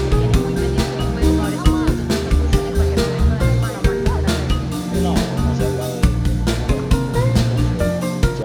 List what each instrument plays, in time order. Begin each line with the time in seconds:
Already playing: analog synth pad C3 F3 A#3 D#4, hollow-body jazz guitar G4
0.11 upright bass A#1, marimba D#4, hollow-body jazz guitar G#4, kick, closed hi-hat
0.21 analog synth pad C3 F3 A#3 D#4
0.34 marimba C4, hollow-body jazz guitar G4, kick, closed hi-hat
0.56 upright bass C2, hollow-body jazz guitar F4, marimba G4, snare, closed hi-hat
0.66 analog synth pad C3 F3 A#3 D#4
0.77 upright bass C3, hollow-body jazz guitar G4, snare, closed hi-hat
0.99 upright bass C2, marimba D#4, closed hi-hat
1.21 upright bass D2, hollow-body jazz guitar D#4, marimba G4, snare, closed hi-hat
1.42 hollow-body jazz guitar D4, marimba D#4, closed hi-hat
1.64 upright bass D#2, marimba D#4, hollow-body jazz guitar D#4, kick, closed hi-hat
1.77 analog synth pad C3 F3 A#3 D4
1.87 upright bass D#2, hollow-body jazz guitar F4, kick, closed hi-hat
2.09 analog synth pad C3 F3 A#3 C4, marimba G4, snare, closed hi-hat
2.30 upright bass D2, analog synth pad C3 F3 A#3 D4, marimba D4, kick, closed hi-hat
2.53 marimba D4, hollow-body jazz guitar G4, kick, closed hi-hat
2.75 upright bass D#2, marimba G4, closed hi-hat
2.96 analog synth pad C3 F3 A#3 F4, upright bass D#3, hollow-body jazz guitar A#4, snare, closed hi-hat
3.18 upright bass D#2, analog synth pad C3 F3 A#3 D4, marimba D#4, closed hi-hat
3.40 upright bass A#1, marimba F4, hollow-body jazz guitar C5, closed hi-hat
3.62 analog synth pad C3 F3 A#3 D4, marimba D#4, closed hi-hat
3.84 marimba G4, hollow-body jazz guitar A#4, kick, closed hi-hat
4.06 upright bass D#2, kick, closed hi-hat
4.27 analog synth pad C3 F3 A#3 D4, marimba F4, snare, closed hi-hat
4.49 upright bass D2, marimba D#4, kick, closed hi-hat
4.60 analog synth pad C3 F3 A#3 D4
4.72 marimba D4, closed hi-hat
4.93 upright bass D#2, marimba G4, closed hi-hat
5.04 analog synth pad C3 F3 A#3 D4
5.16 upright bass D#3, snare, closed hi-hat
5.37 upright bass D#2, marimba D#4, closed hi-hat
5.59 upright bass F2, marimba G4, closed hi-hat
5.81 marimba D#4, closed hi-hat
6.03 upright bass A#1, marimba D4, kick, closed hi-hat
6.14 analog synth pad C3 F3 A#3 D4
6.25 upright bass A#1, kick, closed hi-hat
6.47 analog synth pad C3 F3 A#3 C4, marimba F4, snare, closed hi-hat
6.69 upright bass G1, analog synth pad C3 F3 A#3 D4, marimba C4, hollow-body jazz guitar G#4, kick, closed hi-hat
6.91 marimba C4, hollow-body jazz guitar A#4, kick, closed hi-hat
7.14 upright bass A#1, marimba F4, hollow-body jazz guitar C5, snare, closed hi-hat
7.35 upright bass A#2, analog synth pad C3 F3 A#3 D4, snare, closed hi-hat
7.57 upright bass A#1, analog synth pad C3 F3 A#3 D4, marimba D4, snare, closed hi-hat
7.79 upright bass F2, marimba F4, hollow-body jazz guitar D5, closed hi-hat
8.01 analog synth pad C3 F3 A#3 D4, marimba D4, hollow-body jazz guitar C5, closed hi-hat
8.23 marimba F4, hollow-body jazz guitar A#4, kick, closed hi-hat